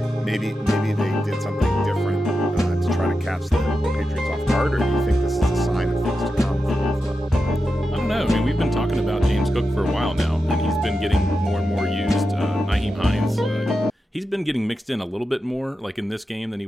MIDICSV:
0, 0, Header, 1, 6, 480
1, 0, Start_track
1, 0, Tempo, 634921
1, 2657, Time_signature, 12, 3, 24, 8
1, 10509, End_track
2, 0, Start_track
2, 0, Title_t, "Clean electric guitar"
2, 0, Program_c, 0, 27
2, 0, Note_on_c, 0, 75, 78
2, 964, Note_off_c, 0, 75, 0
2, 1002, Note_on_c, 0, 72, 93
2, 1223, Note_off_c, 0, 72, 0
2, 1249, Note_on_c, 0, 70, 86
2, 1467, Note_off_c, 0, 70, 0
2, 1483, Note_on_c, 0, 65, 86
2, 2401, Note_off_c, 0, 65, 0
2, 2675, Note_on_c, 0, 72, 109
2, 2782, Note_off_c, 0, 72, 0
2, 2802, Note_on_c, 0, 68, 90
2, 2905, Note_on_c, 0, 72, 100
2, 2906, Note_off_c, 0, 68, 0
2, 3017, Note_off_c, 0, 72, 0
2, 3037, Note_on_c, 0, 68, 73
2, 3143, Note_off_c, 0, 68, 0
2, 3159, Note_on_c, 0, 72, 110
2, 3264, Note_off_c, 0, 72, 0
2, 3271, Note_on_c, 0, 68, 97
2, 3380, Note_off_c, 0, 68, 0
2, 3397, Note_on_c, 0, 72, 102
2, 3503, Note_off_c, 0, 72, 0
2, 3516, Note_on_c, 0, 68, 81
2, 3623, Note_off_c, 0, 68, 0
2, 3639, Note_on_c, 0, 65, 126
2, 4558, Note_off_c, 0, 65, 0
2, 5554, Note_on_c, 0, 72, 111
2, 5661, Note_off_c, 0, 72, 0
2, 5672, Note_on_c, 0, 68, 101
2, 5780, Note_off_c, 0, 68, 0
2, 5799, Note_on_c, 0, 72, 101
2, 5903, Note_off_c, 0, 72, 0
2, 5918, Note_on_c, 0, 68, 89
2, 6023, Note_off_c, 0, 68, 0
2, 6034, Note_on_c, 0, 72, 109
2, 6141, Note_off_c, 0, 72, 0
2, 6161, Note_on_c, 0, 68, 91
2, 6265, Note_off_c, 0, 68, 0
2, 6285, Note_on_c, 0, 72, 114
2, 6387, Note_off_c, 0, 72, 0
2, 6405, Note_on_c, 0, 68, 102
2, 6521, Note_off_c, 0, 68, 0
2, 6521, Note_on_c, 0, 65, 112
2, 7440, Note_off_c, 0, 65, 0
2, 7944, Note_on_c, 0, 80, 93
2, 8173, Note_off_c, 0, 80, 0
2, 8189, Note_on_c, 0, 77, 82
2, 8416, Note_off_c, 0, 77, 0
2, 8426, Note_on_c, 0, 80, 96
2, 8654, Note_off_c, 0, 80, 0
2, 8668, Note_on_c, 0, 77, 76
2, 8896, Note_off_c, 0, 77, 0
2, 8908, Note_on_c, 0, 77, 117
2, 9836, Note_off_c, 0, 77, 0
2, 10115, Note_on_c, 0, 72, 96
2, 10341, Note_off_c, 0, 72, 0
2, 10358, Note_on_c, 0, 75, 102
2, 10509, Note_off_c, 0, 75, 0
2, 10509, End_track
3, 0, Start_track
3, 0, Title_t, "Tonewheel organ"
3, 0, Program_c, 1, 16
3, 0, Note_on_c, 1, 50, 66
3, 0, Note_on_c, 1, 67, 69
3, 0, Note_on_c, 1, 68, 74
3, 0, Note_on_c, 1, 72, 71
3, 2628, Note_off_c, 1, 67, 0
3, 2629, Note_off_c, 1, 72, 0
3, 2630, Note_off_c, 1, 68, 0
3, 2631, Note_off_c, 1, 50, 0
3, 2652, Note_on_c, 1, 62, 75
3, 2653, Note_on_c, 1, 68, 74
3, 2653, Note_on_c, 1, 72, 72
3, 2655, Note_on_c, 1, 67, 69
3, 5503, Note_off_c, 1, 62, 0
3, 5503, Note_off_c, 1, 72, 0
3, 5504, Note_off_c, 1, 68, 0
3, 5505, Note_off_c, 1, 67, 0
3, 5531, Note_on_c, 1, 63, 75
3, 5535, Note_on_c, 1, 55, 73
3, 5535, Note_on_c, 1, 69, 71
3, 5538, Note_on_c, 1, 62, 75
3, 8386, Note_off_c, 1, 63, 0
3, 8387, Note_off_c, 1, 55, 0
3, 8387, Note_off_c, 1, 69, 0
3, 8389, Note_off_c, 1, 62, 0
3, 8404, Note_on_c, 1, 57, 76
3, 8409, Note_on_c, 1, 60, 68
3, 8413, Note_on_c, 1, 55, 69
3, 8413, Note_on_c, 1, 63, 76
3, 10509, Note_off_c, 1, 55, 0
3, 10509, Note_off_c, 1, 57, 0
3, 10509, Note_off_c, 1, 60, 0
3, 10509, Note_off_c, 1, 63, 0
3, 10509, End_track
4, 0, Start_track
4, 0, Title_t, "Clean electric guitar"
4, 0, Program_c, 2, 27
4, 499, Note_on_c, 2, 67, 64
4, 515, Note_on_c, 2, 62, 62
4, 528, Note_on_c, 2, 56, 51
4, 643, Note_off_c, 2, 67, 0
4, 651, Note_off_c, 2, 62, 0
4, 657, Note_off_c, 2, 56, 0
4, 741, Note_on_c, 2, 46, 60
4, 751, Note_on_c, 2, 56, 77
4, 761, Note_on_c, 2, 62, 81
4, 764, Note_on_c, 2, 67, 70
4, 884, Note_off_c, 2, 46, 0
4, 889, Note_off_c, 2, 56, 0
4, 894, Note_off_c, 2, 62, 0
4, 895, Note_off_c, 2, 67, 0
4, 1214, Note_on_c, 2, 46, 80
4, 1223, Note_on_c, 2, 56, 90
4, 1230, Note_on_c, 2, 62, 88
4, 1232, Note_on_c, 2, 67, 91
4, 1360, Note_off_c, 2, 46, 0
4, 1365, Note_off_c, 2, 56, 0
4, 1368, Note_off_c, 2, 62, 0
4, 1369, Note_off_c, 2, 67, 0
4, 1704, Note_on_c, 2, 46, 60
4, 1713, Note_on_c, 2, 56, 57
4, 1725, Note_on_c, 2, 62, 73
4, 1729, Note_on_c, 2, 67, 67
4, 1845, Note_off_c, 2, 46, 0
4, 1849, Note_off_c, 2, 56, 0
4, 1855, Note_off_c, 2, 62, 0
4, 1857, Note_off_c, 2, 67, 0
4, 2175, Note_on_c, 2, 46, 66
4, 2187, Note_on_c, 2, 56, 68
4, 2199, Note_on_c, 2, 62, 76
4, 2202, Note_on_c, 2, 67, 73
4, 2320, Note_off_c, 2, 46, 0
4, 2326, Note_off_c, 2, 56, 0
4, 2332, Note_off_c, 2, 62, 0
4, 2333, Note_off_c, 2, 67, 0
4, 2661, Note_on_c, 2, 46, 80
4, 2668, Note_on_c, 2, 56, 95
4, 2672, Note_on_c, 2, 62, 76
4, 2679, Note_on_c, 2, 67, 89
4, 2803, Note_off_c, 2, 46, 0
4, 2806, Note_off_c, 2, 56, 0
4, 2808, Note_off_c, 2, 62, 0
4, 2812, Note_off_c, 2, 67, 0
4, 3379, Note_on_c, 2, 67, 52
4, 3393, Note_on_c, 2, 62, 53
4, 3404, Note_on_c, 2, 56, 51
4, 3522, Note_off_c, 2, 67, 0
4, 3528, Note_off_c, 2, 62, 0
4, 3534, Note_off_c, 2, 56, 0
4, 3612, Note_on_c, 2, 46, 66
4, 3624, Note_on_c, 2, 56, 61
4, 3628, Note_on_c, 2, 62, 66
4, 3636, Note_on_c, 2, 67, 75
4, 3758, Note_off_c, 2, 46, 0
4, 3764, Note_off_c, 2, 56, 0
4, 3766, Note_off_c, 2, 62, 0
4, 3770, Note_off_c, 2, 67, 0
4, 4094, Note_on_c, 2, 46, 77
4, 4100, Note_on_c, 2, 56, 86
4, 4103, Note_on_c, 2, 62, 92
4, 4111, Note_on_c, 2, 67, 87
4, 4239, Note_off_c, 2, 46, 0
4, 4242, Note_off_c, 2, 56, 0
4, 4243, Note_off_c, 2, 62, 0
4, 4247, Note_off_c, 2, 67, 0
4, 4572, Note_on_c, 2, 46, 78
4, 4584, Note_on_c, 2, 56, 61
4, 4595, Note_on_c, 2, 62, 74
4, 4601, Note_on_c, 2, 67, 75
4, 4718, Note_off_c, 2, 46, 0
4, 4723, Note_off_c, 2, 56, 0
4, 4729, Note_off_c, 2, 62, 0
4, 4732, Note_off_c, 2, 67, 0
4, 5057, Note_on_c, 2, 46, 74
4, 5065, Note_on_c, 2, 56, 85
4, 5077, Note_on_c, 2, 62, 79
4, 5085, Note_on_c, 2, 67, 68
4, 5199, Note_off_c, 2, 46, 0
4, 5204, Note_off_c, 2, 56, 0
4, 5210, Note_off_c, 2, 62, 0
4, 5214, Note_off_c, 2, 67, 0
4, 5534, Note_on_c, 2, 41, 89
4, 5541, Note_on_c, 2, 51, 93
4, 5549, Note_on_c, 2, 57, 91
4, 5553, Note_on_c, 2, 62, 94
4, 5678, Note_off_c, 2, 41, 0
4, 5682, Note_off_c, 2, 51, 0
4, 5685, Note_off_c, 2, 57, 0
4, 5687, Note_off_c, 2, 62, 0
4, 6253, Note_on_c, 2, 62, 57
4, 6263, Note_on_c, 2, 57, 55
4, 6275, Note_on_c, 2, 51, 45
4, 6397, Note_off_c, 2, 62, 0
4, 6403, Note_off_c, 2, 57, 0
4, 6409, Note_off_c, 2, 51, 0
4, 6489, Note_on_c, 2, 41, 58
4, 6499, Note_on_c, 2, 51, 62
4, 6512, Note_on_c, 2, 57, 73
4, 6517, Note_on_c, 2, 62, 75
4, 6636, Note_off_c, 2, 41, 0
4, 6641, Note_off_c, 2, 51, 0
4, 6647, Note_off_c, 2, 57, 0
4, 6650, Note_off_c, 2, 62, 0
4, 6966, Note_on_c, 2, 41, 86
4, 6975, Note_on_c, 2, 51, 88
4, 6979, Note_on_c, 2, 57, 97
4, 6987, Note_on_c, 2, 62, 91
4, 7114, Note_off_c, 2, 41, 0
4, 7119, Note_off_c, 2, 51, 0
4, 7121, Note_off_c, 2, 57, 0
4, 7125, Note_off_c, 2, 62, 0
4, 7446, Note_on_c, 2, 41, 63
4, 7455, Note_on_c, 2, 51, 69
4, 7460, Note_on_c, 2, 57, 70
4, 7470, Note_on_c, 2, 62, 74
4, 7595, Note_off_c, 2, 41, 0
4, 7599, Note_off_c, 2, 51, 0
4, 7602, Note_off_c, 2, 57, 0
4, 7606, Note_off_c, 2, 62, 0
4, 7930, Note_on_c, 2, 41, 61
4, 7938, Note_on_c, 2, 51, 69
4, 7944, Note_on_c, 2, 57, 70
4, 7955, Note_on_c, 2, 62, 66
4, 8077, Note_off_c, 2, 41, 0
4, 8081, Note_off_c, 2, 51, 0
4, 8084, Note_off_c, 2, 57, 0
4, 8089, Note_off_c, 2, 62, 0
4, 8406, Note_on_c, 2, 41, 82
4, 8413, Note_on_c, 2, 51, 93
4, 8420, Note_on_c, 2, 57, 78
4, 8425, Note_on_c, 2, 62, 95
4, 8555, Note_off_c, 2, 41, 0
4, 8559, Note_off_c, 2, 51, 0
4, 8562, Note_off_c, 2, 57, 0
4, 8565, Note_off_c, 2, 62, 0
4, 9125, Note_on_c, 2, 62, 59
4, 9142, Note_on_c, 2, 57, 56
4, 9150, Note_on_c, 2, 51, 48
4, 9276, Note_off_c, 2, 62, 0
4, 9284, Note_off_c, 2, 57, 0
4, 9288, Note_off_c, 2, 51, 0
4, 9365, Note_on_c, 2, 41, 55
4, 9375, Note_on_c, 2, 51, 62
4, 9386, Note_on_c, 2, 57, 62
4, 9391, Note_on_c, 2, 62, 70
4, 9516, Note_off_c, 2, 41, 0
4, 9520, Note_off_c, 2, 51, 0
4, 9526, Note_off_c, 2, 57, 0
4, 9529, Note_off_c, 2, 62, 0
4, 9853, Note_on_c, 2, 41, 82
4, 9859, Note_on_c, 2, 51, 84
4, 9865, Note_on_c, 2, 57, 91
4, 9869, Note_on_c, 2, 62, 97
4, 10000, Note_off_c, 2, 41, 0
4, 10003, Note_off_c, 2, 51, 0
4, 10007, Note_off_c, 2, 57, 0
4, 10008, Note_off_c, 2, 62, 0
4, 10330, Note_on_c, 2, 41, 57
4, 10340, Note_on_c, 2, 51, 65
4, 10349, Note_on_c, 2, 57, 58
4, 10356, Note_on_c, 2, 62, 72
4, 10479, Note_off_c, 2, 41, 0
4, 10485, Note_off_c, 2, 51, 0
4, 10489, Note_off_c, 2, 57, 0
4, 10492, Note_off_c, 2, 62, 0
4, 10509, End_track
5, 0, Start_track
5, 0, Title_t, "Fingered electric bass"
5, 0, Program_c, 3, 33
5, 0, Note_on_c, 3, 46, 92
5, 480, Note_off_c, 3, 46, 0
5, 509, Note_on_c, 3, 44, 92
5, 1202, Note_off_c, 3, 44, 0
5, 1222, Note_on_c, 3, 43, 85
5, 1918, Note_off_c, 3, 43, 0
5, 1943, Note_on_c, 3, 41, 98
5, 2638, Note_off_c, 3, 41, 0
5, 2658, Note_on_c, 3, 38, 102
5, 3355, Note_off_c, 3, 38, 0
5, 3378, Note_on_c, 3, 36, 101
5, 4075, Note_off_c, 3, 36, 0
5, 4097, Note_on_c, 3, 34, 96
5, 4794, Note_off_c, 3, 34, 0
5, 4819, Note_on_c, 3, 36, 100
5, 5515, Note_off_c, 3, 36, 0
5, 5537, Note_on_c, 3, 29, 99
5, 6234, Note_off_c, 3, 29, 0
5, 6256, Note_on_c, 3, 33, 86
5, 6954, Note_off_c, 3, 33, 0
5, 6977, Note_on_c, 3, 36, 100
5, 7675, Note_off_c, 3, 36, 0
5, 7691, Note_on_c, 3, 39, 102
5, 8392, Note_off_c, 3, 39, 0
5, 8414, Note_on_c, 3, 41, 94
5, 9115, Note_off_c, 3, 41, 0
5, 9131, Note_on_c, 3, 43, 99
5, 9834, Note_off_c, 3, 43, 0
5, 9855, Note_on_c, 3, 45, 91
5, 10509, Note_off_c, 3, 45, 0
5, 10509, End_track
6, 0, Start_track
6, 0, Title_t, "Drums"
6, 21, Note_on_c, 9, 51, 69
6, 97, Note_off_c, 9, 51, 0
6, 263, Note_on_c, 9, 51, 60
6, 339, Note_off_c, 9, 51, 0
6, 501, Note_on_c, 9, 51, 86
6, 518, Note_on_c, 9, 38, 118
6, 576, Note_off_c, 9, 51, 0
6, 594, Note_off_c, 9, 38, 0
6, 746, Note_on_c, 9, 51, 73
6, 821, Note_off_c, 9, 51, 0
6, 984, Note_on_c, 9, 51, 65
6, 1001, Note_on_c, 9, 38, 33
6, 1059, Note_off_c, 9, 51, 0
6, 1077, Note_off_c, 9, 38, 0
6, 1221, Note_on_c, 9, 36, 95
6, 1221, Note_on_c, 9, 51, 94
6, 1296, Note_off_c, 9, 51, 0
6, 1297, Note_off_c, 9, 36, 0
6, 1460, Note_on_c, 9, 51, 61
6, 1535, Note_off_c, 9, 51, 0
6, 1697, Note_on_c, 9, 51, 65
6, 1773, Note_off_c, 9, 51, 0
6, 1939, Note_on_c, 9, 51, 80
6, 1956, Note_on_c, 9, 38, 111
6, 2015, Note_off_c, 9, 51, 0
6, 2032, Note_off_c, 9, 38, 0
6, 2182, Note_on_c, 9, 51, 68
6, 2258, Note_off_c, 9, 51, 0
6, 2421, Note_on_c, 9, 51, 69
6, 2439, Note_on_c, 9, 38, 36
6, 2497, Note_off_c, 9, 51, 0
6, 2514, Note_off_c, 9, 38, 0
6, 2659, Note_on_c, 9, 36, 126
6, 2659, Note_on_c, 9, 51, 90
6, 2734, Note_off_c, 9, 36, 0
6, 2735, Note_off_c, 9, 51, 0
6, 2902, Note_on_c, 9, 51, 73
6, 2977, Note_off_c, 9, 51, 0
6, 3142, Note_on_c, 9, 51, 61
6, 3217, Note_off_c, 9, 51, 0
6, 3379, Note_on_c, 9, 51, 87
6, 3396, Note_on_c, 9, 38, 115
6, 3454, Note_off_c, 9, 51, 0
6, 3472, Note_off_c, 9, 38, 0
6, 3618, Note_on_c, 9, 51, 70
6, 3694, Note_off_c, 9, 51, 0
6, 3858, Note_on_c, 9, 36, 87
6, 3860, Note_on_c, 9, 51, 68
6, 3878, Note_on_c, 9, 38, 35
6, 3934, Note_off_c, 9, 36, 0
6, 3936, Note_off_c, 9, 51, 0
6, 3953, Note_off_c, 9, 38, 0
6, 4097, Note_on_c, 9, 36, 106
6, 4097, Note_on_c, 9, 51, 88
6, 4172, Note_off_c, 9, 51, 0
6, 4173, Note_off_c, 9, 36, 0
6, 4336, Note_on_c, 9, 51, 62
6, 4411, Note_off_c, 9, 51, 0
6, 4573, Note_on_c, 9, 51, 71
6, 4648, Note_off_c, 9, 51, 0
6, 4816, Note_on_c, 9, 51, 86
6, 4833, Note_on_c, 9, 38, 124
6, 4891, Note_off_c, 9, 51, 0
6, 4909, Note_off_c, 9, 38, 0
6, 5060, Note_on_c, 9, 51, 67
6, 5136, Note_off_c, 9, 51, 0
6, 5299, Note_on_c, 9, 51, 69
6, 5316, Note_on_c, 9, 38, 34
6, 5374, Note_off_c, 9, 51, 0
6, 5392, Note_off_c, 9, 38, 0
6, 5535, Note_on_c, 9, 51, 83
6, 5536, Note_on_c, 9, 36, 124
6, 5611, Note_off_c, 9, 51, 0
6, 5612, Note_off_c, 9, 36, 0
6, 5779, Note_on_c, 9, 51, 61
6, 5854, Note_off_c, 9, 51, 0
6, 6017, Note_on_c, 9, 51, 55
6, 6093, Note_off_c, 9, 51, 0
6, 6252, Note_on_c, 9, 51, 81
6, 6270, Note_on_c, 9, 38, 120
6, 6328, Note_off_c, 9, 51, 0
6, 6345, Note_off_c, 9, 38, 0
6, 6496, Note_on_c, 9, 51, 68
6, 6571, Note_off_c, 9, 51, 0
6, 6737, Note_on_c, 9, 51, 68
6, 6755, Note_on_c, 9, 38, 34
6, 6813, Note_off_c, 9, 51, 0
6, 6830, Note_off_c, 9, 38, 0
6, 6974, Note_on_c, 9, 36, 104
6, 6976, Note_on_c, 9, 51, 91
6, 7050, Note_off_c, 9, 36, 0
6, 7052, Note_off_c, 9, 51, 0
6, 7211, Note_on_c, 9, 51, 59
6, 7287, Note_off_c, 9, 51, 0
6, 7452, Note_on_c, 9, 51, 64
6, 7528, Note_off_c, 9, 51, 0
6, 7689, Note_on_c, 9, 51, 89
6, 7707, Note_on_c, 9, 38, 115
6, 7765, Note_off_c, 9, 51, 0
6, 7782, Note_off_c, 9, 38, 0
6, 7936, Note_on_c, 9, 51, 74
6, 8012, Note_off_c, 9, 51, 0
6, 8176, Note_on_c, 9, 51, 69
6, 8251, Note_off_c, 9, 51, 0
6, 8412, Note_on_c, 9, 51, 94
6, 8413, Note_on_c, 9, 36, 127
6, 8488, Note_off_c, 9, 51, 0
6, 8489, Note_off_c, 9, 36, 0
6, 8654, Note_on_c, 9, 51, 69
6, 8730, Note_off_c, 9, 51, 0
6, 8894, Note_on_c, 9, 51, 63
6, 8970, Note_off_c, 9, 51, 0
6, 9132, Note_on_c, 9, 51, 81
6, 9149, Note_on_c, 9, 38, 110
6, 9207, Note_off_c, 9, 51, 0
6, 9225, Note_off_c, 9, 38, 0
6, 9374, Note_on_c, 9, 51, 67
6, 9449, Note_off_c, 9, 51, 0
6, 9612, Note_on_c, 9, 51, 66
6, 9615, Note_on_c, 9, 36, 82
6, 9687, Note_off_c, 9, 51, 0
6, 9691, Note_off_c, 9, 36, 0
6, 9855, Note_on_c, 9, 51, 88
6, 9856, Note_on_c, 9, 36, 100
6, 9931, Note_off_c, 9, 36, 0
6, 9931, Note_off_c, 9, 51, 0
6, 10096, Note_on_c, 9, 51, 54
6, 10172, Note_off_c, 9, 51, 0
6, 10335, Note_on_c, 9, 51, 67
6, 10411, Note_off_c, 9, 51, 0
6, 10509, End_track
0, 0, End_of_file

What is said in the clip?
maybe maybe they did something different uh, to try to catch the, the Patriots off guard, or do you think this is a sign of things to come for Buffalo? I don't know. I mean, we've been talking about James Cook for a while now, and he's been getting more and more used. Uh, Nyheim Hines, uh, he's been getting mixed in a little bit more, like in this game, than he